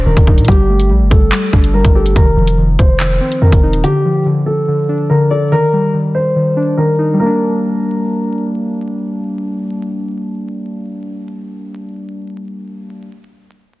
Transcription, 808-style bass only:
0.06 D#1
0.17 D#1
0.38 A#2
0.48 G1
0.90 A#1
1.01 G1
1.11 G1
1.53 G1
1.85 G1
2.16 F1
2.37 F1
2.79 F1
3.42 F2
3.52 F1
3.73 D#1

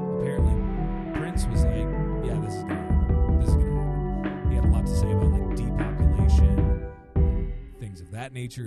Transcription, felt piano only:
Already playing: D3 F#3 D4
0.00 A3
0.19 D4
0.38 E3
0.58 G3
0.77 E3
1.35 G3
1.54 B3
1.74 E4
1.93 E3
2.12 G3
2.32 E3
2.90 G3
3.09 B3
3.29 E4
3.48 G2
3.67 D3
3.87 G2
4.44 D3
4.64 G3
4.83 B3
5.03 G2
5.22 D3
5.42 G2
5.99 D3
6.19 G3
6.38 B3
6.58 E3 G3 B3 E4
7.16 E3 G3 B3 E4

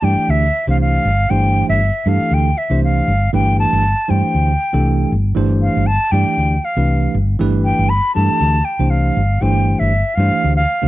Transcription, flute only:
0.04 G5
0.30 E5
0.70 F5
0.81 F5
1.30 G5
1.69 E5
2.08 F5
2.34 G5
2.58 E5
2.84 F5
3.34 G5
3.60 A5
4.10 G5
5.62 F5
5.87 A5
6.12 G5
6.65 F5
7.64 G5
7.89 B5
8.15 A5
8.65 G5
8.90 F5
9.42 G5
9.79 E5
10.15 F5
10.56 F5

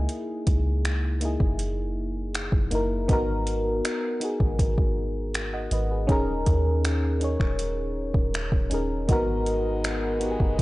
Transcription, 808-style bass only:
0.47 C#2
1.40 F#1
2.52 F#1
2.72 F#1
3.09 G#1
4.40 G#1
5.71 G#1
6.47 D#2
7.40 D#1
8.14 D#1
8.52 D#1
8.71 D#1
9.09 G#1
10.40 F#1

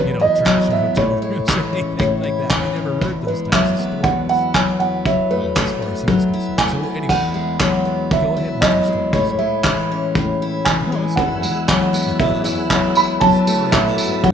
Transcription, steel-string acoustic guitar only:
Already playing: E2 F#3 G#3 B3
0.20 E4
0.45 F#3
0.70 B3
0.96 A2
1.22 G#3
1.47 E3
1.73 C#4
1.99 A2
2.23 E4
2.50 E3
2.76 C#4
3.02 E2
3.28 G#3
3.52 F#3
3.79 B3
4.04 E2
4.29 E4
4.54 F#3
4.80 B3
5.06 F#3
5.31 A3
5.55 A3
5.82 B3
6.08 F#3
6.34 E4
6.58 A3
6.83 B3
7.10 E2 E4
7.34 G#3
7.59 F#3
7.85 B3
8.11 E2
8.37 E4
8.62 F#3
8.88 G#3
9.13 A2 E4
9.39 G#3
9.65 E3
9.92 C#4
10.17 A2
10.42 E4
10.66 E3
10.92 G#3
11.19 E2 E4
11.43 G#3
11.69 F#3
11.93 B3
12.20 E2
12.44 E4
12.71 F#3
12.96 G#3
13.21 F#3 E4
13.47 A3
13.74 A3
13.99 B3
14.24 F#3

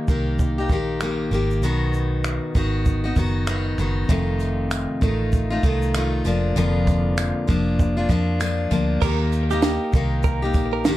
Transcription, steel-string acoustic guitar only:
0.08 D#3 A#3 D#4 G4
0.58 A#3 D#4 G4
0.70 D#3 A#3 D#4 G4
1.01 D#3 A#3 D#4 G4
1.31 D#3 A#3 D#4 G4
1.63 B2 D#3 B3 D#4 F#4
2.55 D#3 B3 D#4 F#4
3.04 B3 D#4 F#4
3.17 D#3 B3 D#4 F#4
3.47 D#3 B3 D#4 F#4
3.79 D#3 B3 D#4 F#4
4.09 F2 C3 D#3 A3 D#4 F4
5.01 D#3 A3 D#4 F4
5.50 D#3 A3 D#4 F4
5.64 D#3 A3 D#4 F4
5.94 D#3 A3 D#4 F4
6.25 F3 A#3 D4 F4
6.56 F2 D3 F3 A#3 D4 F4
7.47 F3 A#3 D4 F4
7.97 F3 A#3 D4 F4
8.09 F3 A#3 D4 F4
8.40 F3 A#3 D4 F4
8.71 F3 A#3 D4 F4
9.01 D#3 A#3 D#4 G4
9.50 A#3 D#4 G4
9.94 D#3 A#3 D#4 G4
10.42 A#3 D#4 G4
10.85 D#3 A#3 D#4 G4

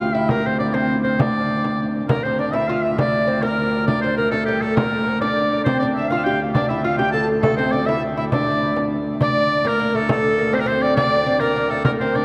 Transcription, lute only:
0.00 F4
0.15 E4
0.31 A#3
0.46 C4
0.60 D4
0.74 C4
1.04 C4
1.19 D4
2.09 A#3
2.25 C4
2.39 D4
2.55 E4
2.69 F4
2.99 D4
3.27 C4
3.42 A#3
3.88 D4
4.04 C4
4.17 A#3
4.33 A3
4.48 G3
4.62 A3
4.77 A#3
5.22 D4
5.67 C4
5.82 D4
6.12 F4
6.26 G4
6.56 D4
6.70 E4
6.84 F4
6.99 G4
7.13 A4
7.43 A3
7.58 C4
7.73 D4
7.88 E4
8.17 E4
8.34 D4
9.22 D4
9.65 A#3
9.80 A#3
9.95 A3
10.09 A3
10.38 A#3
10.53 C4
10.66 C4
10.97 D4
11.26 C4
11.41 A#3
11.56 A#3
11.71 A3
11.85 A#3
12.01 C4
12.15 D4

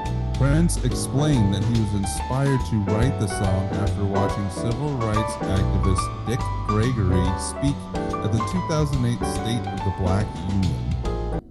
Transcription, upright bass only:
0.04 B1
0.46 G1
0.89 A1
1.31 B1
1.74 C#2
2.16 D2
2.59 E2
3.01 G2
3.44 A2
3.85 F#2
4.28 E2
4.70 D2
5.12 C#2
5.41 muted upright bass stroke
5.55 B1
5.97 A1
6.39 G1
6.81 B1
7.24 D2
7.66 F#2
8.08 G2
8.51 A2
8.93 F#2
9.35 G2
9.78 D2
10.20 C#2
10.62 B1
11.05 A1

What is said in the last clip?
Prince explained that he was inspired to write the song after watching civil rights activist Dick Gregory speak at the 2008 State of the Black Union.